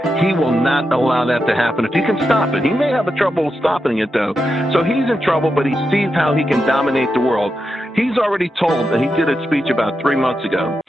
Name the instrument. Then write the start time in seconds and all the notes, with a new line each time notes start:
grand piano
Already playing: B4
0.04 E3 D4 G4 E5
0.45 E3 D4 G4 E5
0.99 E3 D4 G4 E5
1.39 E3 D4 G4 A4
1.93 E3 D4 G4 G5
2.20 D3 C4 F4 E5
2.62 D3 C4 F4 F5
4.36 D3 C4 F4 E5
4.78 D3 C4 F4 E5
5.32 D3 C4 F4 D5
5.71 D3 C4 F4 G5
6.25 D3 C4 F4 E5
6.52 A3 E4 G4 C5
6.94 A3 E4 G4 A4
8.68 E3 E4 G4 D5
9.10 E3 E4 G4 B4
9.64 E3 E4 G4 D5
10.03 E3 E4 G4 D5
10.32 D5
10.58 E3 E4 G4 D5